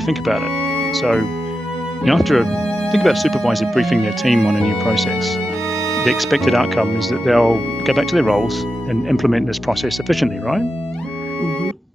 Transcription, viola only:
0.27 B4
0.71 A4
1.15 G#4
1.59 B4
2.04 C#5
2.46 D#5
3.77 C#5
4.61 B4
5.07 A4
6.41 A#4
7.33 G#4
11.05 G#4

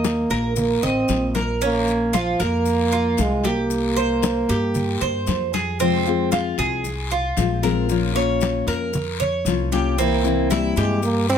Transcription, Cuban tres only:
Already playing: D#5
0.31 A#4
0.83 D#5
1.35 A#4
1.62 C#4
2.13 F4
2.40 A#4
2.92 F4
3.45 G4
3.96 C5
4.49 G4
5.01 C5
5.54 G#4
5.80 C4
6.32 F4
6.59 G#4
7.11 F4
7.63 A#4
8.16 C#5
8.68 A#4
9.20 C#5
9.72 G4
9.98 C4
10.51 E4
10.77 G4
11.30 E4

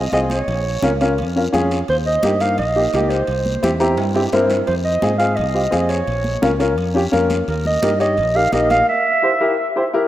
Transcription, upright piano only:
0.13 C4 F4 G#4
0.83 C#4 F4 A#4
1.01 C#4 F4 A#4
1.36 C#4 F4 A#4
1.53 C#4 F4 G#4
2.23 A#3 D#4 G4
2.40 A#3 D#4 A#4
2.76 A#3 D#4 G4
2.94 A#3 D#4 G4
3.62 C4 E4 G4
3.80 C4 E4 G4 A#5
3.98 G5
4.14 C4 E4 G4
4.33 C4 E4 A#4 C5
5.02 C4 F4 G#4
5.19 C4 F4 G#4
5.54 C4 F4 G4
5.71 C4 F4 G#4
6.42 C#4 F4 A#4
6.59 C#4 F4 A#4
6.94 C#4 F4 G4
7.12 C#4 F4 A#4
7.82 D#4 G4 A#4
8.00 D#4 G4 C#5
8.35 D#4 G4 A#4
8.52 D#4 G4 A#4
9.22 E4 G4 C5
9.40 E4 G4 A#4
9.76 E4 G4 C5
9.93 E4 G4 A#4

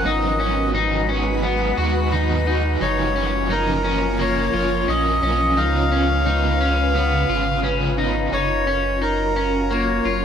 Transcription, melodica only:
0.07 D#5
2.82 C#5
3.51 A#4
4.21 C#5
4.89 D#5
5.58 F5
8.33 C#5
9.02 A#4
9.71 C#5

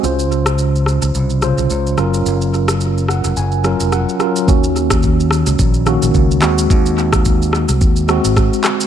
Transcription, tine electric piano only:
0.02 C#3 C#4 F4 C5
1.41 C#3 C#4 F4 C5
1.97 F#3 C#4 F4 A#4
3.09 F#5
3.37 G#5
3.63 F#3 C#4 F4 A#4
3.92 F#5
4.19 F#3 C#4 F4 A#4
4.47 D#3 A#3 C#4 F#4
5.86 D#3 A#3 C#4 F#4
6.41 G#3 C4 F#4
8.08 G#3 C4 F#4

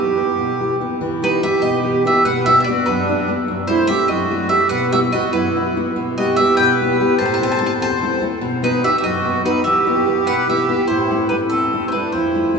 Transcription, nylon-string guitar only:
Already playing: E3 B3 E4 G4
0.17 B3 E4 G4
0.38 B2
0.60 B3 E4 G4
0.80 B3 E4 G4
1.01 E3
1.22 B3 E4 G4
1.42 B3 E4 G4
1.62 B2
1.84 B3 E4 G4
2.05 B3 E4 G4
2.25 B2
2.46 B3 D4 F#4
2.68 B3 D4 F#4
2.88 F#2
3.08 B3 D4 F#4
3.28 B3 D4 F#4
3.48 F#2
3.69 A3 C4 F#4
3.90 A3 C4 F#4
4.10 F#2
4.30 A3 C4 F#4
4.51 A3 C4 F#4
4.71 B2
4.92 B3 E4 F#4
5.13 B3 E4 F#4
5.34 F#2
5.56 B3 E4 F#4
5.77 B3 E4 F#4
5.96 B2
6.18 B3 E4 G4
6.39 B3 E4 G4
6.59 B2
6.81 B3 E4 G4
7.00 B3 E4 G4
7.21 A2
7.41 C4 E4 A4
7.61 C4 E4 A4
7.81 E2
8.02 C4 E4 A4
8.22 C4 E4 A4
8.41 B2
8.62 B3 D#4 F#4
8.83 B3 D#4 F#4
9.04 F#2
9.24 B3 D#4 F#4
9.45 B3 D#4 F#4
9.66 E3
9.87 B3 E4 G4
10.07 B3 E4 G4
10.29 B2
10.48 B3 E4 G4
10.69 B3 E4 G4
10.90 A2
11.10 A3 C4 E4
11.31 A3 C4 E4
11.52 E2
11.73 A3 C4 E4
11.95 A3 C4 E4
12.14 F2
12.35 F3 A3 E4
12.55 F3 A3

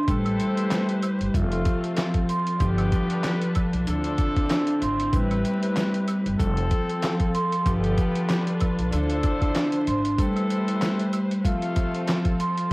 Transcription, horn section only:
0.08 E3 C4 A4
1.34 C3 A3 F4
2.59 D3 B3 G4
3.89 F3 D4 A4
5.14 G3 E4 B4
6.39 F3 C4 A4
7.66 D3 B3 G4
8.91 F3 D4 A4
10.18 E3 C4 A4
11.45 C3 A3 F4

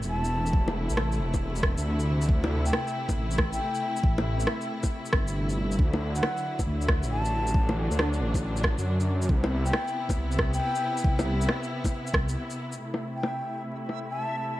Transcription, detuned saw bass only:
0.03 E1
0.90 A1
1.20 E1
1.78 D2
3.17 A1
4.03 A1
5.13 G1
5.79 D2
6.67 D2
7.03 A1
7.91 D2
8.20 A1
8.78 F#2
9.29 C2
10.17 C2
11.04 C2
12.14 C2

